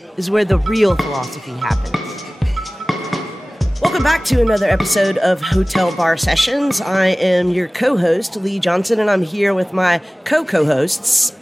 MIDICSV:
0, 0, Header, 1, 2, 480
1, 0, Start_track
1, 0, Tempo, 476190
1, 520, Time_signature, 4, 2, 24, 8
1, 10432, End_track
2, 0, Start_track
2, 0, Title_t, "Drums"
2, 520, Note_on_c, 9, 36, 112
2, 621, Note_off_c, 9, 36, 0
2, 666, Note_on_c, 9, 75, 65
2, 760, Note_on_c, 9, 82, 55
2, 767, Note_off_c, 9, 75, 0
2, 861, Note_off_c, 9, 82, 0
2, 906, Note_on_c, 9, 36, 57
2, 910, Note_on_c, 9, 75, 37
2, 1001, Note_on_c, 9, 37, 103
2, 1007, Note_off_c, 9, 36, 0
2, 1011, Note_off_c, 9, 75, 0
2, 1102, Note_off_c, 9, 37, 0
2, 1148, Note_on_c, 9, 82, 31
2, 1238, Note_off_c, 9, 82, 0
2, 1238, Note_on_c, 9, 82, 55
2, 1339, Note_off_c, 9, 82, 0
2, 1627, Note_on_c, 9, 75, 63
2, 1719, Note_on_c, 9, 36, 104
2, 1719, Note_on_c, 9, 82, 55
2, 1728, Note_off_c, 9, 75, 0
2, 1820, Note_off_c, 9, 36, 0
2, 1820, Note_off_c, 9, 82, 0
2, 1868, Note_on_c, 9, 82, 31
2, 1957, Note_on_c, 9, 37, 93
2, 1969, Note_off_c, 9, 82, 0
2, 2058, Note_off_c, 9, 37, 0
2, 2106, Note_on_c, 9, 82, 31
2, 2199, Note_off_c, 9, 82, 0
2, 2199, Note_on_c, 9, 82, 54
2, 2300, Note_off_c, 9, 82, 0
2, 2439, Note_on_c, 9, 36, 117
2, 2539, Note_off_c, 9, 36, 0
2, 2586, Note_on_c, 9, 75, 62
2, 2674, Note_on_c, 9, 82, 54
2, 2686, Note_off_c, 9, 75, 0
2, 2775, Note_off_c, 9, 82, 0
2, 2822, Note_on_c, 9, 75, 35
2, 2914, Note_on_c, 9, 37, 107
2, 2923, Note_off_c, 9, 75, 0
2, 3014, Note_off_c, 9, 37, 0
2, 3061, Note_on_c, 9, 82, 31
2, 3153, Note_off_c, 9, 82, 0
2, 3153, Note_on_c, 9, 37, 62
2, 3153, Note_on_c, 9, 82, 56
2, 3254, Note_off_c, 9, 37, 0
2, 3254, Note_off_c, 9, 82, 0
2, 3636, Note_on_c, 9, 82, 52
2, 3639, Note_on_c, 9, 36, 109
2, 3737, Note_off_c, 9, 82, 0
2, 3740, Note_off_c, 9, 36, 0
2, 3783, Note_on_c, 9, 82, 31
2, 3878, Note_on_c, 9, 37, 104
2, 3884, Note_off_c, 9, 82, 0
2, 3979, Note_off_c, 9, 37, 0
2, 4026, Note_on_c, 9, 36, 61
2, 4028, Note_on_c, 9, 75, 50
2, 4028, Note_on_c, 9, 82, 31
2, 4117, Note_off_c, 9, 75, 0
2, 4117, Note_off_c, 9, 82, 0
2, 4117, Note_on_c, 9, 75, 50
2, 4117, Note_on_c, 9, 82, 55
2, 4127, Note_off_c, 9, 36, 0
2, 4218, Note_off_c, 9, 75, 0
2, 4218, Note_off_c, 9, 82, 0
2, 4359, Note_on_c, 9, 36, 120
2, 4459, Note_off_c, 9, 36, 0
2, 4507, Note_on_c, 9, 75, 63
2, 4599, Note_on_c, 9, 82, 54
2, 4607, Note_off_c, 9, 75, 0
2, 4700, Note_off_c, 9, 82, 0
2, 4746, Note_on_c, 9, 36, 60
2, 4748, Note_on_c, 9, 75, 34
2, 4839, Note_on_c, 9, 37, 109
2, 4847, Note_off_c, 9, 36, 0
2, 4849, Note_off_c, 9, 75, 0
2, 4940, Note_off_c, 9, 37, 0
2, 4987, Note_on_c, 9, 82, 31
2, 5081, Note_off_c, 9, 82, 0
2, 5081, Note_on_c, 9, 82, 54
2, 5182, Note_off_c, 9, 82, 0
2, 5470, Note_on_c, 9, 75, 64
2, 5560, Note_on_c, 9, 36, 110
2, 5564, Note_on_c, 9, 82, 53
2, 5570, Note_off_c, 9, 75, 0
2, 5661, Note_off_c, 9, 36, 0
2, 5665, Note_off_c, 9, 82, 0
2, 5712, Note_on_c, 9, 82, 29
2, 5800, Note_on_c, 9, 37, 104
2, 5813, Note_off_c, 9, 82, 0
2, 5901, Note_off_c, 9, 37, 0
2, 5948, Note_on_c, 9, 82, 31
2, 6041, Note_off_c, 9, 82, 0
2, 6041, Note_on_c, 9, 82, 53
2, 6142, Note_off_c, 9, 82, 0
2, 6281, Note_on_c, 9, 36, 115
2, 6382, Note_off_c, 9, 36, 0
2, 6430, Note_on_c, 9, 75, 59
2, 6523, Note_on_c, 9, 82, 54
2, 6531, Note_off_c, 9, 75, 0
2, 6624, Note_off_c, 9, 82, 0
2, 6670, Note_on_c, 9, 75, 34
2, 6760, Note_on_c, 9, 37, 109
2, 6771, Note_off_c, 9, 75, 0
2, 6861, Note_off_c, 9, 37, 0
2, 6907, Note_on_c, 9, 82, 29
2, 7000, Note_off_c, 9, 82, 0
2, 7000, Note_on_c, 9, 37, 64
2, 7000, Note_on_c, 9, 82, 54
2, 7101, Note_off_c, 9, 37, 0
2, 7101, Note_off_c, 9, 82, 0
2, 7475, Note_on_c, 9, 82, 53
2, 7480, Note_on_c, 9, 36, 106
2, 7576, Note_off_c, 9, 82, 0
2, 7581, Note_off_c, 9, 36, 0
2, 7624, Note_on_c, 9, 82, 30
2, 7716, Note_on_c, 9, 37, 104
2, 7725, Note_off_c, 9, 82, 0
2, 7817, Note_off_c, 9, 37, 0
2, 7866, Note_on_c, 9, 36, 60
2, 7866, Note_on_c, 9, 75, 48
2, 7866, Note_on_c, 9, 82, 31
2, 7954, Note_off_c, 9, 75, 0
2, 7954, Note_off_c, 9, 82, 0
2, 7954, Note_on_c, 9, 75, 49
2, 7954, Note_on_c, 9, 82, 51
2, 7967, Note_off_c, 9, 36, 0
2, 8055, Note_off_c, 9, 75, 0
2, 8055, Note_off_c, 9, 82, 0
2, 10432, End_track
0, 0, End_of_file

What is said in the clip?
is where the real philosophy happens. Welcome back to another episode of Hotel Bar Sessions. I am your co host, Leigh Johnson, and I'm here with my co co hosts,